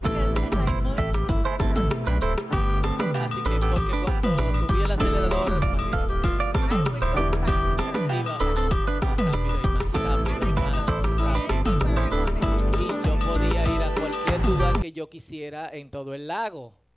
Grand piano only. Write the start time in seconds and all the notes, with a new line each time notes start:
0.03 C3 A3 B3
0.08 E4
1.59 C3 A3 B3 E4
2.50 D3 A3 B3
2.55 G4
4.97 D3 F3 A3
5.02 E4
7.14 D3 G3 B3
7.19 E4
9.93 B2 A3 B3
9.98 C3 E4
11.79 C3 A3 B3 D4
11.88 E4
12.40 G3 A3 B3 D4
12.45 G#4
12.51 A4